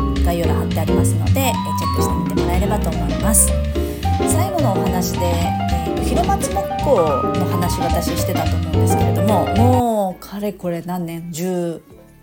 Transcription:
Already playing: C2 D#3 G#3 C#4 G4
0.16 C#2, hi-hat pedal, ride
0.32 muted upright bass stroke
0.42 F2 F3 A#3 D#4 G#4, ride
0.70 G2, hi-hat pedal, ride
0.87 G3 C4 F4 A#4, kick, ride
0.98 G#2
1.25 F#2, hi-hat pedal, ride
1.44 A#5
1.53 G2 B5, ride
1.81 F2 C#6, hi-hat pedal, ride
1.98 F3 A#3 D#4 G4 B5
2.09 D#2, mid tom
2.26 mid tom
2.36 C#2 F3 A#3 D#4 F4, snare, hi-hat pedal
2.54 kick, crash
2.65 C2 F3 A#3 D#4 G4
2.82 ride
2.92 A#1 F5, hi-hat pedal, ride
3.09 D#5, snare, ride
3.19 C2, ride
3.23 D5
3.38 C5
3.47 D2 D5, hi-hat pedal, ride
3.64 ride
3.75 D#2 D#3 G#3 D4 F4, ride
3.93 muted upright bass stroke
4.03 F2 G5, hi-hat pedal, ride
4.12 snare
4.19 G3 C4 F4 G#4 F5, muted upright bass stroke, snare
4.30 G2 D#5, ride
4.47 D5, muted upright bass stroke
4.58 A#2 D#5, hi-hat pedal, ride
4.75 F3 A#3 D#4 G4, ride
4.86 D#2, ride
4.96 C2
5.04 A#1
5.14 F2 A#5, hi-hat pedal, ride
5.23 snare
5.31 G#5, snare, ride
5.41 G2, ride
5.45 G5
5.60 F5
5.69 D#2 G5, hi-hat pedal, ride
5.86 D#3 G#3 D4 F4, ride
5.96 C2 E3 A3 D4 F#4, ride
6.06 snare
6.13 F3 A#3 D#4 G4, snare
6.24 D2, hi-hat pedal, ride
6.40 C#5, muted upright bass stroke, snare, ride
6.51 D#2, ride
6.56 D5
6.70 G5
6.78 C2 A#5, hi-hat pedal, ride
6.95 D6, muted upright bass stroke, ride
7.07 F1 D#6, ride
7.23 D#3 G#3 D4 G4
7.33 G#1, hi-hat pedal, ride
7.51 C6, ride
7.61 C2 A#5, ride
7.72 snare
7.78 G5, muted upright bass stroke, snare
7.89 D#2 D#5, hi-hat pedal, ride
8.06 C5, muted upright bass stroke, snare, ride
8.17 G#2 D5, ride
8.35 F5, snare
8.44 F2, hi-hat pedal, ride
8.63 ride
8.72 G2 F#3 B3 E4 A4, ride
8.90 F3 A#3 D#4 G#4 G5
9.00 G#2 F5, hi-hat pedal, ride
9.18 D5
9.28 F2 G#3 D4 G4 C5 D#5, ride
9.47 F5
9.56 G2 G5, hi-hat pedal, ride
9.73 A#5, ride

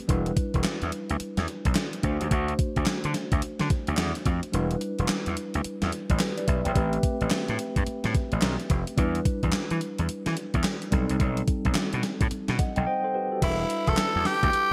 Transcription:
0.08 E1 G3 D4 E4 B4, kick, closed hi-hat
0.26 closed hi-hat
0.37 kick, closed hi-hat
0.54 E1, kick, closed hi-hat
0.64 muted slap bass stroke, snare, clap, closed hi-hat
0.82 E2, closed hi-hat
0.92 closed hi-hat
1.10 D2, closed hi-hat
1.20 muted slap bass stroke, closed hi-hat
1.37 E2, snare, closed hi-hat
1.48 closed hi-hat
1.65 B1, kick, closed hi-hat
1.75 snare, clap, closed hi-hat
1.93 closed hi-hat
2.02 D2 A3 D4 F#4 C5, kick, closed hi-hat
2.21 D#2, closed hi-hat
2.31 D2, kick, closed hi-hat
2.48 closed hi-hat
2.59 kick, closed hi-hat
2.76 D2, kick, closed hi-hat
2.86 muted slap bass stroke, snare, clap, closed hi-hat
3.04 D3, closed hi-hat
3.14 snare, closed hi-hat
3.32 D2, kick, closed hi-hat
3.42 muted slap bass stroke, closed hi-hat
3.59 D3, snare, closed hi-hat
3.70 kick, closed hi-hat
3.87 D2, closed hi-hat
3.97 E2, snare, clap, closed hi-hat
4.15 closed hi-hat
4.26 F2, kick, closed hi-hat
4.43 closed hi-hat
4.52 E1 G3 D4 E4 B4, closed hi-hat
4.71 closed hi-hat
4.81 closed hi-hat
4.99 E1, closed hi-hat
5.08 snare, clap, closed hi-hat
5.26 E2, closed hi-hat
5.37 closed hi-hat
5.54 D2, closed hi-hat
5.64 muted slap bass stroke, closed hi-hat
5.82 E2, snare, closed hi-hat
5.92 closed hi-hat
6.10 A1, kick, closed hi-hat
6.19 G4 B4, snare, clap, closed hi-hat
6.37 B4 D5, closed hi-hat
6.48 B1 E5, kick, closed hi-hat
6.65 A#1 E5 G5, closed hi-hat
6.74 A1 A3 C4 G4 B4, kick, closed hi-hat
6.93 closed hi-hat
7.03 kick, closed hi-hat
7.21 A1, closed hi-hat
7.30 muted slap bass stroke, snare, clap, closed hi-hat
7.48 A2, closed hi-hat
7.59 closed hi-hat
7.76 G2, kick, closed hi-hat
7.87 muted slap bass stroke, closed hi-hat
8.04 A2, snare, closed hi-hat
8.15 kick, closed hi-hat
8.32 A1, closed hi-hat
8.41 B1, snare, clap, closed hi-hat
8.60 closed hi-hat
8.70 F1, kick, closed hi-hat
8.87 closed hi-hat
8.96 E2 G3 D4 E4 B4, kick, closed hi-hat
9.15 closed hi-hat
9.25 kick, closed hi-hat
9.43 E2, kick, closed hi-hat
9.52 muted slap bass stroke, snare, clap, closed hi-hat
9.71 E3, closed hi-hat
9.81 closed hi-hat
9.99 E2, closed hi-hat
10.09 muted slap bass stroke, closed hi-hat
10.26 E3, snare, closed hi-hat
10.37 closed hi-hat
10.54 E2, kick, closed hi-hat
10.64 snare, clap, closed hi-hat
10.82 closed hi-hat
10.91 B1 G3 C4 D#4 A4, kick, closed hi-hat
11.09 C2, closed hi-hat
11.20 B1, kick, closed hi-hat
11.37 closed hi-hat
11.48 kick, closed hi-hat
11.65 B1, kick, closed hi-hat
11.75 snare, clap, closed hi-hat
11.93 B2, closed hi-hat
12.03 snare, closed hi-hat
12.21 A2, kick, closed hi-hat
12.31 muted slap bass stroke, closed hi-hat
12.48 B2, snare, closed hi-hat
12.59 D#5 F#5, kick, closed hi-hat
12.76 B1 D#5 G5, closed hi-hat
12.87 C5 D#5 G5
13.04 A4 C5
13.15 G4 B4
13.32 F#4 A4
13.41 E1 G3 D4 E4 B4, kick, closed hi-hat, crash
13.70 closed hi-hat
13.87 E1 A4, kick, closed hi-hat
13.97 muted slap bass stroke, snare, clap, closed hi-hat
14.16 E2
14.25 G4, snare, open hi-hat
14.43 D2, kick, closed hi-hat
14.53 muted slap bass stroke, closed hi-hat

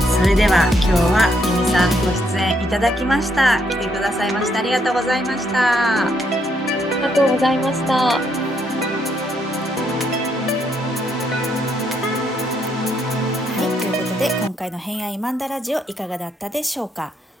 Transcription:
Already playing: B1 F#3 B3 D#4 F#4 B4 F#5 B5 D#6
0.01 open hi-hat, shaker
0.12 F#3 B3 D#4 F#4, closed hi-hat, shaker
0.24 B1 F#3 B3 D#4 F#4 B4 B5, kick, closed hi-hat, shaker
0.36 snare, closed hi-hat, shaker
0.48 F#3 B3 D#4 F#4, finger snap, open hi-hat, shaker
0.60 B1 F#3 B3 D#4 F#4 A4 A5, closed hi-hat, shaker
0.72 kick, snare, closed hi-hat, shaker
0.83 B1 F#3 B3 D#4 F#4 A4 A5, closed hi-hat, shaker
0.96 open hi-hat, shaker
1.08 closed hi-hat, shaker
1.19 B1 F#3 B3 D#4 F#4 B4 B5, closed hi-hat, shaker
1.32 closed hi-hat, shaker
1.43 B1 F#3 B3 D#4 F#4 D#5 D#6, snare, open hi-hat, shaker
1.55 closed hi-hat, shaker
1.67 snare, closed hi-hat, shaker
1.79 B1 F#3 B3 D#4 F#4 B4 B5, snare, closed hi-hat, shaker
1.91 snare, open hi-hat, shaker
2.02 G3 B3 E4 F#4, snare, closed hi-hat, shaker
2.14 G3 B3 E4 F#4 G4 F#5, sub drop, shaker
2.27 shaker
2.39 finger snap, shaker
2.51 E5, shaker
2.63 shaker
2.86 D5, shaker
2.99 shaker
3.10 shaker
3.34 shaker
3.46 shaker
3.58 shaker
3.70 B4
3.82 shaker
3.94 shaker
4.06 shaker
4.18 shaker
4.29 finger snap, shaker
4.41 A4, shaker
4.53 shaker
4.77 shaker
4.89 shaker
5.01 shaker
5.25 shaker
5.37 shaker
5.49 shaker
5.73 shaker
5.84 shaker
5.95 E3 G3 C4 D4 E4 G4, shaker
6.08 shaker
6.20 finger snap, shaker
6.32 E5, shaker
6.44 shaker
6.68 D5, shaker
6.80 shaker
6.91 B4, shaker
7.03 B4
7.15 D5, shaker
7.27 D5, shaker
7.39 shaker
7.63 shaker
7.75 shaker
7.87 shaker
7.99 shaker
8.10 B4, finger snap, shaker
8.22 shaker
8.34 shaker
8.58 shaker
8.70 shaker
8.82 B4, shaker
9.06 shaker
9.18 shaker
9.29 shaker
9.53 shaker
9.65 shaker
9.76 C3 A3 B3 C4 E4 A4 B4, shaker
9.89 shaker
10.01 finger snap, shaker
10.12 E5, shaker
10.25 shaker
10.48 D5, shaker
10.61 shaker
10.72 shaker
10.96 shaker
11.08 shaker
11.20 shaker
11.32 B4
11.44 shaker
11.56 shaker
11.68 shaker
11.80 shaker
11.91 finger snap, shaker
12.03 A4, shaker
12.15 shaker
12.39 shaker
12.51 shaker
12.63 shaker
12.87 shaker
12.99 shaker
13.11 shaker
13.34 shaker
13.46 shaker
13.57 B2 F#3 B3 D#4 F#4 B4, riser, shaker
13.70 shaker
13.82 finger snap, shaker
13.93 D#5, shaker
14.06 shaker
14.29 D#5, shaker
14.42 shaker

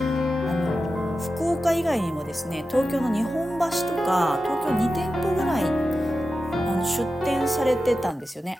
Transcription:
Already playing: D#2 C4 C6
0.17 C5
0.42 F#4
0.67 F1 F2 A3
0.95 C6
1.21 C5
1.47 F4
1.99 C6
2.24 C5
2.50 F4
2.73 A#1 C#4
3.00 A#5
3.25 C#5
3.50 A#5
3.72 F4 C#5
3.97 G#4 C5
4.19 F#4 C#5
4.44 G#4 A#5
4.67 D#1 D#2 F#4
4.93 A#5
5.14 F4 C#5
5.38 C#4 A#5
5.61 D#4 C#5
5.87 C5
6.09 C#5
6.32 A#5
6.52 F1 F2 F4
6.77 A5
7.00 C5
7.21 F#4 A5
7.41 A4 C5
7.66 A#4
7.88 C5

